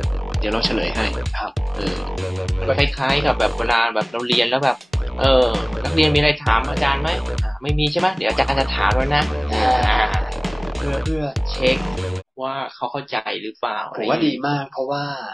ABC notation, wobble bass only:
X:1
M:4/4
L:1/16
Q:"Swing 16ths" 1/4=98
K:F#m
V:1 name="Wobble bass" clef=bass
F,,,2 E,,,4 B,,,2 z2 F,,,4 F,,2 | F,,2 z2 A,,,2 F,,,2 z8 | B,,,2 A,,,4 E,,2 z2 B,,,4 B,,,2 | z6 B,,,6 D,,3 B,,, |
z2 E,,,4 B,,,2 z2 F,,,4 F,,2 |]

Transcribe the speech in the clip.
เดี๋ยวเราเฉลยให้ครับ เออมันคล้ายๆกับแบบเวลาแบบเราเรียนแล้วแบบเออนักเรียนมีอะไรถามอาจารย์ไหมอ่า ไม่มีใช่ไหมเดี๋ยวอาจารย์จะถามแล้วนะอ่าเพื่อเพื่อเช็คว่าเขาเข้าใจหรือเปล่าผมว่าดีมาก เพราะว่า